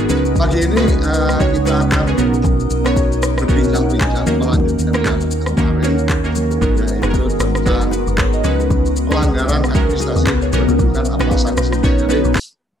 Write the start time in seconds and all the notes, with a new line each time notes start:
Already playing: F#4 A#4
0.00 G#3 B3 D#4 F#4 G#4
0.09 C#2 C#3 G#3 B3 C#4 D#4 F#4 B4, low conga, shaker
0.25 high bongo, shaker
0.36 kick, low conga, shaker
0.51 shaker
0.62 C#2, shaker
0.76 G#3 C#4 D#4 F#4 B4, cross-stick, low bongo, shaker
0.88 kick, high bongo, shaker
1.03 shaker
1.14 shaker
1.29 cross-stick, shaker
1.39 C#2 G#3 C#4 D#4 F#4 C#5, kick, low conga, shaker
1.55 shaker
1.65 G#3 C#4 D#4 F#4 B4, low bongo, shaker
1.81 shaker
1.92 kick, clap, high bongo, shaker
2.07 G#3 C#4 D#4 F#4 G#4, shaker
2.18 B1 B3 C#4 D#4 F#4 A#4, low conga, shaker
2.34 high bongo, shaker
2.44 kick, low conga, shaker
2.60 shaker
2.70 B1, shaker
2.85 B3 C#4 D#4 F#4 C#5, cross-stick, low bongo, shaker
2.96 kick, high bongo, shaker
3.12 shaker
3.22 cross-stick, shaker
3.38 cross-stick, shaker
3.48 B1 B3 C#4 D#4 F#4 A#4, kick, low conga, shaker
3.64 shaker
3.74 C#5 F#5, low bongo, shaker
3.90 shaker
4.01 D#5 G#5, kick, clap, high bongo, shaker
4.16 C#5 F#5, shaker
4.26 D#2 D#3 A#3 C#4 D#4 F#4 A#4, low conga, shaker
4.42 high bongo, shaker
4.53 kick, low conga, shaker
4.68 shaker
4.79 D#2, shaker
4.93 A#3 C#4 D#4 F#4 A#4, cross-stick, low bongo, shaker
5.05 kick, clap, high bongo, shaker
5.21 shaker
5.31 shaker
5.46 cross-stick, shaker
5.57 D#2 A#3 C#4 D#4 F#4 A#4, kick, low conga, shaker
5.83 A#3 C#4 D#4 F#4 C#5, low bongo, shaker
5.98 shaker
6.09 kick, clap, high bongo, shaker
6.24 A#3 C#4 D#4 F#4 A#4, shaker
6.35 low bongo, low conga, shaker
6.51 high bongo, shaker
6.61 G#1 G#3 B3 D#4 F#4 A#4, kick, low conga, shaker
6.77 shaker
6.88 shaker
7.02 F#1 G#3 B3 D#4 F#4 G#4, cross-stick, low bongo, shaker
7.10 A#4, kick, high bongo, shaker
7.29 shaker
7.40 G#1, cross-stick, shaker
7.55 cross-stick, shaker
7.66 F#1 G#3 B3 D#4 F#4 B4, kick, low conga, shaker
7.81 shaker
7.91 F#4 B4, low bongo, shaker
8.07 F#1, shaker
8.18 G#1 G#4 C#5, kick, clap, high bongo, shaker
8.33 A#4 D#5, shaker
8.44 C#2 C#3 G#3 B3 C#4 D#4 F#4 B4, low conga, shaker
8.60 high bongo, shaker
8.70 C#2, kick, low conga, shaker
8.86 shaker
8.96 shaker
9.11 C#2 G#3 C#4 D#4 F#4 G#4, cross-stick, low bongo, shaker
9.23 kick, high bongo, shaker
9.38 shaker
9.48 B1, shaker
9.64 cross-stick, shaker
9.74 C#2 G#3 C#4 D#4 F#4 A#4, kick, low conga, shaker
9.90 shaker
10.00 D#4 G#4, low bongo, shaker
10.16 D#2, shaker
10.27 C#2 F#4 B4, kick, clap, high bongo, shaker
10.42 G#4 C#5, shaker
10.53 B1 F#3 B3 C#4 D#4 F#4 A#4, low conga, shaker
10.68 C#2, high bongo, shaker
10.79 B1, kick, low conga, shaker
10.94 shaker
11.05 shaker
11.19 A#1 B3 C#4 D#4 F#4 B4, cross-stick, low bongo, shaker
11.31 kick, high bongo, shaker
11.47 shaker
11.57 B1, cross-stick, shaker
11.72 cross-stick, shaker
11.83 A#1 B3 C#4 D#4 F#4 C#5, kick, low conga, shaker
11.98 shaker
12.09 B3 C#4 D#4 F#4 B4, low bongo, shaker
12.24 A#1, shaker
12.35 B1, kick, clap, high bongo, shaker